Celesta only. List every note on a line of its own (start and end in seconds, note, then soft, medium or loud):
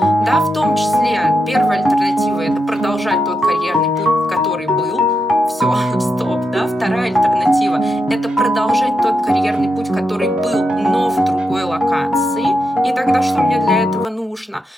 0.02 0.34 G#5 medium
0.33 0.46 B5 medium
0.62 0.92 G#5 medium
0.93 1.23 G#5 medium
1.24 1.38 G#5 medium
1.55 1.87 F#5 medium
1.85 3.14 G#5 medium
3.11 3.44 A#5 medium
3.42 3.75 C#6 medium
3.74 4.07 A#5 medium
4.06 4.38 C#6 medium
4.37 4.51 A#5 medium
4.68 4.97 A#5 medium
4.99 5.30 A#5 medium
5.30 5.44 G#5 medium
5.60 6.80 B5 medium
7.15 7.47 G#5 medium
7.45 8.02 F#5 medium
8.37 8.65 B5 medium
8.69 8.96 G#5 medium
8.99 9.29 G#5 medium
9.29 10.50 F#5 medium
10.85 11.18 G#5 medium
11.17 11.83 F#5 medium
11.81 12.13 G#5 medium
12.13 12.45 A#5 medium
12.45 12.76 G#5 medium
12.77 13.05 F#5 medium
13.08 13.39 F#5 medium
13.38 13.69 G#5 medium
13.68 14.05 A#5 medium